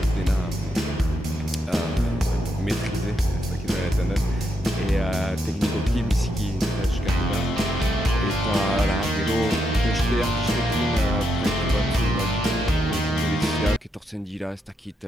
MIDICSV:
0, 0, Header, 1, 5, 480
1, 0, Start_track
1, 0, Tempo, 487013
1, 1228, Time_signature, 4, 2, 24, 8
1, 13567, End_track
2, 0, Start_track
2, 0, Title_t, "Overdriven electric guitar"
2, 0, Program_c, 0, 29
2, 6971, Note_on_c, 0, 41, 63
2, 7215, Note_on_c, 0, 57, 57
2, 7450, Note_on_c, 0, 60, 58
2, 7672, Note_off_c, 0, 57, 0
2, 7683, Note_on_c, 0, 57, 65
2, 7931, Note_on_c, 0, 46, 64
2, 7933, Note_off_c, 0, 57, 0
2, 7936, Note_off_c, 0, 41, 0
2, 7936, Note_off_c, 0, 60, 0
2, 8177, Note_on_c, 0, 65, 65
2, 8417, Note_on_c, 0, 58, 60
2, 8653, Note_on_c, 0, 51, 61
2, 8656, Note_off_c, 0, 46, 0
2, 8659, Note_off_c, 0, 58, 0
2, 8659, Note_off_c, 0, 65, 0
2, 8873, Note_off_c, 0, 51, 0
2, 8885, Note_on_c, 0, 51, 60
2, 9124, Note_on_c, 0, 58, 69
2, 9363, Note_on_c, 0, 63, 57
2, 9594, Note_off_c, 0, 58, 0
2, 9606, Note_on_c, 0, 58, 61
2, 9841, Note_on_c, 0, 46, 62
2, 9853, Note_off_c, 0, 63, 0
2, 9854, Note_off_c, 0, 51, 0
2, 9854, Note_off_c, 0, 58, 0
2, 10073, Note_on_c, 0, 65, 62
2, 10317, Note_on_c, 0, 58, 67
2, 10565, Note_on_c, 0, 62, 62
2, 10797, Note_on_c, 0, 41, 60
2, 10808, Note_off_c, 0, 65, 0
2, 10810, Note_off_c, 0, 58, 0
2, 10812, Note_off_c, 0, 46, 0
2, 10814, Note_off_c, 0, 62, 0
2, 11048, Note_on_c, 0, 57, 58
2, 11290, Note_on_c, 0, 60, 59
2, 11523, Note_off_c, 0, 57, 0
2, 11534, Note_on_c, 0, 57, 62
2, 11771, Note_off_c, 0, 41, 0
2, 11773, Note_on_c, 0, 46, 58
2, 11777, Note_off_c, 0, 60, 0
2, 11779, Note_off_c, 0, 57, 0
2, 12020, Note_on_c, 0, 65, 68
2, 12256, Note_on_c, 0, 58, 68
2, 12490, Note_on_c, 0, 51, 67
2, 12499, Note_off_c, 0, 46, 0
2, 12500, Note_off_c, 0, 58, 0
2, 12502, Note_off_c, 0, 65, 0
2, 12722, Note_off_c, 0, 51, 0
2, 12734, Note_on_c, 0, 51, 64
2, 12974, Note_on_c, 0, 58, 64
2, 13217, Note_on_c, 0, 63, 69
2, 13444, Note_off_c, 0, 58, 0
2, 13456, Note_on_c, 0, 58, 68
2, 13567, Note_off_c, 0, 51, 0
2, 13567, Note_off_c, 0, 58, 0
2, 13567, Note_off_c, 0, 63, 0
2, 13567, End_track
3, 0, Start_track
3, 0, Title_t, "Overdriven electric guitar"
3, 0, Program_c, 1, 29
3, 7451, Note_on_c, 1, 48, 76
3, 7934, Note_off_c, 1, 48, 0
3, 8180, Note_on_c, 1, 62, 64
3, 8661, Note_off_c, 1, 62, 0
3, 9366, Note_on_c, 1, 51, 72
3, 9854, Note_off_c, 1, 51, 0
3, 10095, Note_on_c, 1, 62, 66
3, 10568, Note_off_c, 1, 62, 0
3, 11300, Note_on_c, 1, 48, 72
3, 11767, Note_off_c, 1, 48, 0
3, 12020, Note_on_c, 1, 62, 65
3, 12502, Note_off_c, 1, 62, 0
3, 13231, Note_on_c, 1, 51, 70
3, 13567, Note_off_c, 1, 51, 0
3, 13567, End_track
4, 0, Start_track
4, 0, Title_t, "Fingered electric bass"
4, 0, Program_c, 2, 33
4, 26, Note_on_c, 2, 33, 81
4, 223, Note_off_c, 2, 33, 0
4, 264, Note_on_c, 2, 34, 89
4, 462, Note_off_c, 2, 34, 0
4, 500, Note_on_c, 2, 31, 78
4, 700, Note_off_c, 2, 31, 0
4, 739, Note_on_c, 2, 38, 65
4, 939, Note_off_c, 2, 38, 0
4, 982, Note_on_c, 2, 39, 81
4, 1180, Note_off_c, 2, 39, 0
4, 1224, Note_on_c, 2, 39, 76
4, 1618, Note_off_c, 2, 39, 0
4, 1703, Note_on_c, 2, 39, 80
4, 1901, Note_off_c, 2, 39, 0
4, 1942, Note_on_c, 2, 46, 81
4, 2140, Note_off_c, 2, 46, 0
4, 2182, Note_on_c, 2, 34, 89
4, 2380, Note_off_c, 2, 34, 0
4, 2408, Note_on_c, 2, 31, 70
4, 2612, Note_off_c, 2, 31, 0
4, 2649, Note_on_c, 2, 34, 78
4, 2853, Note_off_c, 2, 34, 0
4, 2888, Note_on_c, 2, 34, 79
4, 3092, Note_off_c, 2, 34, 0
4, 3141, Note_on_c, 2, 29, 80
4, 3536, Note_off_c, 2, 29, 0
4, 3622, Note_on_c, 2, 29, 82
4, 3820, Note_off_c, 2, 29, 0
4, 3864, Note_on_c, 2, 33, 85
4, 4061, Note_off_c, 2, 33, 0
4, 4109, Note_on_c, 2, 34, 79
4, 4304, Note_off_c, 2, 34, 0
4, 4336, Note_on_c, 2, 31, 81
4, 4536, Note_off_c, 2, 31, 0
4, 4569, Note_on_c, 2, 34, 73
4, 4772, Note_off_c, 2, 34, 0
4, 4824, Note_on_c, 2, 39, 77
4, 5020, Note_off_c, 2, 39, 0
4, 5047, Note_on_c, 2, 39, 83
4, 5447, Note_off_c, 2, 39, 0
4, 5535, Note_on_c, 2, 39, 87
4, 5735, Note_off_c, 2, 39, 0
4, 5781, Note_on_c, 2, 46, 82
4, 5978, Note_off_c, 2, 46, 0
4, 6021, Note_on_c, 2, 34, 84
4, 6218, Note_off_c, 2, 34, 0
4, 6267, Note_on_c, 2, 31, 81
4, 6462, Note_off_c, 2, 31, 0
4, 6496, Note_on_c, 2, 34, 69
4, 6695, Note_off_c, 2, 34, 0
4, 6743, Note_on_c, 2, 28, 88
4, 6939, Note_off_c, 2, 28, 0
4, 6982, Note_on_c, 2, 29, 82
4, 7375, Note_off_c, 2, 29, 0
4, 7462, Note_on_c, 2, 29, 81
4, 7658, Note_off_c, 2, 29, 0
4, 7711, Note_on_c, 2, 36, 86
4, 7904, Note_off_c, 2, 36, 0
4, 7942, Note_on_c, 2, 34, 83
4, 8138, Note_off_c, 2, 34, 0
4, 8203, Note_on_c, 2, 31, 73
4, 8390, Note_off_c, 2, 31, 0
4, 8436, Note_on_c, 2, 34, 75
4, 8626, Note_off_c, 2, 34, 0
4, 8665, Note_on_c, 2, 39, 83
4, 8860, Note_off_c, 2, 39, 0
4, 8916, Note_on_c, 2, 39, 79
4, 9303, Note_off_c, 2, 39, 0
4, 9390, Note_on_c, 2, 39, 76
4, 9583, Note_off_c, 2, 39, 0
4, 9609, Note_on_c, 2, 33, 79
4, 9811, Note_off_c, 2, 33, 0
4, 9856, Note_on_c, 2, 34, 86
4, 10055, Note_off_c, 2, 34, 0
4, 10115, Note_on_c, 2, 31, 75
4, 10306, Note_off_c, 2, 31, 0
4, 10349, Note_on_c, 2, 34, 75
4, 10542, Note_off_c, 2, 34, 0
4, 10589, Note_on_c, 2, 39, 77
4, 10783, Note_off_c, 2, 39, 0
4, 10812, Note_on_c, 2, 29, 73
4, 11209, Note_off_c, 2, 29, 0
4, 11304, Note_on_c, 2, 29, 88
4, 11500, Note_off_c, 2, 29, 0
4, 11535, Note_on_c, 2, 36, 92
4, 11735, Note_off_c, 2, 36, 0
4, 11780, Note_on_c, 2, 34, 85
4, 11978, Note_off_c, 2, 34, 0
4, 12016, Note_on_c, 2, 31, 75
4, 12215, Note_off_c, 2, 31, 0
4, 12260, Note_on_c, 2, 34, 74
4, 12458, Note_off_c, 2, 34, 0
4, 12502, Note_on_c, 2, 39, 83
4, 12700, Note_off_c, 2, 39, 0
4, 12742, Note_on_c, 2, 39, 76
4, 13136, Note_off_c, 2, 39, 0
4, 13225, Note_on_c, 2, 39, 88
4, 13421, Note_off_c, 2, 39, 0
4, 13469, Note_on_c, 2, 46, 85
4, 13567, Note_off_c, 2, 46, 0
4, 13567, End_track
5, 0, Start_track
5, 0, Title_t, "Drums"
5, 30, Note_on_c, 9, 36, 77
5, 30, Note_on_c, 9, 42, 58
5, 128, Note_off_c, 9, 42, 0
5, 129, Note_off_c, 9, 36, 0
5, 261, Note_on_c, 9, 42, 73
5, 267, Note_on_c, 9, 36, 112
5, 359, Note_off_c, 9, 42, 0
5, 365, Note_off_c, 9, 36, 0
5, 508, Note_on_c, 9, 42, 58
5, 606, Note_off_c, 9, 42, 0
5, 741, Note_on_c, 9, 42, 68
5, 753, Note_on_c, 9, 38, 91
5, 840, Note_off_c, 9, 42, 0
5, 852, Note_off_c, 9, 38, 0
5, 983, Note_on_c, 9, 36, 90
5, 986, Note_on_c, 9, 42, 50
5, 1081, Note_off_c, 9, 36, 0
5, 1085, Note_off_c, 9, 42, 0
5, 1226, Note_on_c, 9, 42, 66
5, 1325, Note_off_c, 9, 42, 0
5, 1456, Note_on_c, 9, 42, 55
5, 1555, Note_off_c, 9, 42, 0
5, 1700, Note_on_c, 9, 42, 74
5, 1711, Note_on_c, 9, 38, 97
5, 1798, Note_off_c, 9, 42, 0
5, 1810, Note_off_c, 9, 38, 0
5, 1940, Note_on_c, 9, 36, 90
5, 1941, Note_on_c, 9, 42, 54
5, 2039, Note_off_c, 9, 36, 0
5, 2039, Note_off_c, 9, 42, 0
5, 2178, Note_on_c, 9, 42, 86
5, 2179, Note_on_c, 9, 36, 109
5, 2277, Note_off_c, 9, 42, 0
5, 2278, Note_off_c, 9, 36, 0
5, 2420, Note_on_c, 9, 42, 57
5, 2518, Note_off_c, 9, 42, 0
5, 2659, Note_on_c, 9, 42, 67
5, 2671, Note_on_c, 9, 38, 88
5, 2758, Note_off_c, 9, 42, 0
5, 2769, Note_off_c, 9, 38, 0
5, 2902, Note_on_c, 9, 42, 50
5, 3001, Note_off_c, 9, 42, 0
5, 3141, Note_on_c, 9, 36, 91
5, 3145, Note_on_c, 9, 42, 82
5, 3239, Note_off_c, 9, 36, 0
5, 3244, Note_off_c, 9, 42, 0
5, 3383, Note_on_c, 9, 42, 58
5, 3481, Note_off_c, 9, 42, 0
5, 3627, Note_on_c, 9, 42, 64
5, 3639, Note_on_c, 9, 38, 81
5, 3726, Note_off_c, 9, 42, 0
5, 3737, Note_off_c, 9, 38, 0
5, 3864, Note_on_c, 9, 36, 73
5, 3864, Note_on_c, 9, 42, 57
5, 3962, Note_off_c, 9, 36, 0
5, 3962, Note_off_c, 9, 42, 0
5, 4103, Note_on_c, 9, 36, 102
5, 4106, Note_on_c, 9, 42, 74
5, 4201, Note_off_c, 9, 36, 0
5, 4205, Note_off_c, 9, 42, 0
5, 4344, Note_on_c, 9, 42, 60
5, 4443, Note_off_c, 9, 42, 0
5, 4581, Note_on_c, 9, 42, 72
5, 4593, Note_on_c, 9, 38, 100
5, 4680, Note_off_c, 9, 42, 0
5, 4692, Note_off_c, 9, 38, 0
5, 4819, Note_on_c, 9, 36, 89
5, 4819, Note_on_c, 9, 42, 52
5, 4917, Note_off_c, 9, 36, 0
5, 4917, Note_off_c, 9, 42, 0
5, 5055, Note_on_c, 9, 42, 79
5, 5153, Note_off_c, 9, 42, 0
5, 5298, Note_on_c, 9, 42, 55
5, 5396, Note_off_c, 9, 42, 0
5, 5531, Note_on_c, 9, 42, 68
5, 5543, Note_on_c, 9, 38, 89
5, 5630, Note_off_c, 9, 42, 0
5, 5641, Note_off_c, 9, 38, 0
5, 5780, Note_on_c, 9, 36, 78
5, 5784, Note_on_c, 9, 42, 58
5, 5879, Note_off_c, 9, 36, 0
5, 5883, Note_off_c, 9, 42, 0
5, 6018, Note_on_c, 9, 42, 76
5, 6021, Note_on_c, 9, 36, 99
5, 6117, Note_off_c, 9, 42, 0
5, 6120, Note_off_c, 9, 36, 0
5, 6275, Note_on_c, 9, 42, 57
5, 6374, Note_off_c, 9, 42, 0
5, 6511, Note_on_c, 9, 42, 74
5, 6523, Note_on_c, 9, 38, 98
5, 6609, Note_off_c, 9, 42, 0
5, 6621, Note_off_c, 9, 38, 0
5, 6742, Note_on_c, 9, 36, 67
5, 6743, Note_on_c, 9, 42, 54
5, 6840, Note_off_c, 9, 36, 0
5, 6842, Note_off_c, 9, 42, 0
5, 6983, Note_on_c, 9, 36, 91
5, 6983, Note_on_c, 9, 42, 80
5, 7082, Note_off_c, 9, 36, 0
5, 7082, Note_off_c, 9, 42, 0
5, 7228, Note_on_c, 9, 42, 60
5, 7327, Note_off_c, 9, 42, 0
5, 7470, Note_on_c, 9, 42, 71
5, 7481, Note_on_c, 9, 38, 90
5, 7568, Note_off_c, 9, 42, 0
5, 7580, Note_off_c, 9, 38, 0
5, 7704, Note_on_c, 9, 36, 80
5, 7711, Note_on_c, 9, 42, 62
5, 7803, Note_off_c, 9, 36, 0
5, 7810, Note_off_c, 9, 42, 0
5, 7934, Note_on_c, 9, 42, 82
5, 7941, Note_on_c, 9, 36, 111
5, 8033, Note_off_c, 9, 42, 0
5, 8040, Note_off_c, 9, 36, 0
5, 8187, Note_on_c, 9, 42, 55
5, 8286, Note_off_c, 9, 42, 0
5, 8415, Note_on_c, 9, 42, 72
5, 8427, Note_on_c, 9, 38, 88
5, 8514, Note_off_c, 9, 42, 0
5, 8526, Note_off_c, 9, 38, 0
5, 8660, Note_on_c, 9, 36, 85
5, 8663, Note_on_c, 9, 42, 62
5, 8759, Note_off_c, 9, 36, 0
5, 8761, Note_off_c, 9, 42, 0
5, 8898, Note_on_c, 9, 42, 78
5, 8997, Note_off_c, 9, 42, 0
5, 9142, Note_on_c, 9, 42, 57
5, 9240, Note_off_c, 9, 42, 0
5, 9279, Note_on_c, 9, 38, 34
5, 9370, Note_on_c, 9, 42, 67
5, 9377, Note_off_c, 9, 38, 0
5, 9382, Note_on_c, 9, 38, 98
5, 9469, Note_off_c, 9, 42, 0
5, 9481, Note_off_c, 9, 38, 0
5, 9605, Note_on_c, 9, 42, 60
5, 9611, Note_on_c, 9, 36, 85
5, 9703, Note_off_c, 9, 42, 0
5, 9710, Note_off_c, 9, 36, 0
5, 9849, Note_on_c, 9, 42, 76
5, 9851, Note_on_c, 9, 36, 105
5, 9948, Note_off_c, 9, 42, 0
5, 9949, Note_off_c, 9, 36, 0
5, 10086, Note_on_c, 9, 42, 59
5, 10184, Note_off_c, 9, 42, 0
5, 10323, Note_on_c, 9, 42, 75
5, 10335, Note_on_c, 9, 38, 94
5, 10421, Note_off_c, 9, 42, 0
5, 10433, Note_off_c, 9, 38, 0
5, 10567, Note_on_c, 9, 42, 55
5, 10665, Note_off_c, 9, 42, 0
5, 10807, Note_on_c, 9, 42, 75
5, 10810, Note_on_c, 9, 36, 93
5, 10906, Note_off_c, 9, 42, 0
5, 10909, Note_off_c, 9, 36, 0
5, 11048, Note_on_c, 9, 42, 55
5, 11147, Note_off_c, 9, 42, 0
5, 11280, Note_on_c, 9, 42, 73
5, 11292, Note_on_c, 9, 38, 97
5, 11379, Note_off_c, 9, 42, 0
5, 11390, Note_off_c, 9, 38, 0
5, 11525, Note_on_c, 9, 42, 64
5, 11532, Note_on_c, 9, 36, 75
5, 11623, Note_off_c, 9, 42, 0
5, 11631, Note_off_c, 9, 36, 0
5, 11772, Note_on_c, 9, 42, 81
5, 11775, Note_on_c, 9, 36, 102
5, 11870, Note_off_c, 9, 42, 0
5, 11873, Note_off_c, 9, 36, 0
5, 12017, Note_on_c, 9, 42, 68
5, 12116, Note_off_c, 9, 42, 0
5, 12262, Note_on_c, 9, 42, 78
5, 12274, Note_on_c, 9, 38, 99
5, 12361, Note_off_c, 9, 42, 0
5, 12373, Note_off_c, 9, 38, 0
5, 12499, Note_on_c, 9, 42, 60
5, 12500, Note_on_c, 9, 36, 99
5, 12598, Note_off_c, 9, 42, 0
5, 12599, Note_off_c, 9, 36, 0
5, 12743, Note_on_c, 9, 42, 85
5, 12841, Note_off_c, 9, 42, 0
5, 12988, Note_on_c, 9, 42, 57
5, 13086, Note_off_c, 9, 42, 0
5, 13228, Note_on_c, 9, 42, 67
5, 13239, Note_on_c, 9, 38, 101
5, 13326, Note_off_c, 9, 42, 0
5, 13338, Note_off_c, 9, 38, 0
5, 13466, Note_on_c, 9, 36, 88
5, 13467, Note_on_c, 9, 42, 60
5, 13564, Note_off_c, 9, 36, 0
5, 13566, Note_off_c, 9, 42, 0
5, 13567, End_track
0, 0, End_of_file